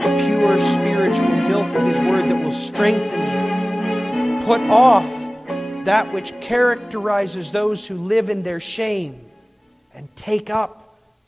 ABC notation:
X:1
M:4/4
L:1/16
Q:"Swing 16ths" 1/4=88
K:C#phr
V:1 name="Upright piano"
[Cc]6 [A,A]2 z2 [B,B] z4 z | z16 | [Cc]6 [A,A]2 z2 [B,B] z4 z | z16 |]
V:2 name="String section"
[^E,B,CG]2 [E,B,CG]4 [E,B,C^E]4 [E,B,CG]4 z2 | [F,A,CG]2 [F,A,CG]4 [F,A,CG]2 [^D,B,CA]2 [D,B,CA]4 z2 | [^E,B,CG]2 [E,B,CG]4 [E,B,C^E]4 [E,B,CG]4 z2 | [F,A,CG]2 [F,A,CG]4 [F,A,CG]2 [^D,B,CA]2 [D,B,CA]4 z2 |]